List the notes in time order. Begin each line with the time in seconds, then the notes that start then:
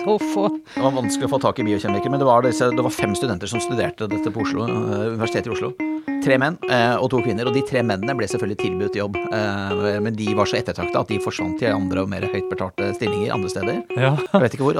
Already playing: F4
0.21 D#4
0.77 C#4
1.04 C#4
1.60 D#4
1.88 F4
2.44 D#4
2.72 D#4
2.99 F4
3.55 F4
4.11 D#4
4.39 C#4
4.68 F#4
5.24 F4
5.52 F#4
5.80 D#4
6.08 C#4
6.63 F#4
7.18 F4
7.47 G#4
7.75 F#4
8.03 F4
8.30 F#4
8.59 F#4
9.15 F4
9.71 G#4
10.27 F#4
10.83 F4
11.11 F#4
11.39 D#4
11.67 C#4
12.23 F#4
12.78 F4
13.07 G#4
13.34 F#4
13.63 F4
13.90 F#4
14.18 F#4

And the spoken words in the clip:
så få. Det var vanskelig å få tak i biokjemikere, men det var, disse, det var fem studenter som studerte dette på Oslo, eh, Universitetet i Oslo. Tre menn eh, og to kvinner, og de tre mennene ble selvfølgelig tilbudt jobb. Eh, men de var så ettertrakta at de forsvant til andre og mer høyt betalte stillinger andre steder. Ja. Jeg vet ikke hvor.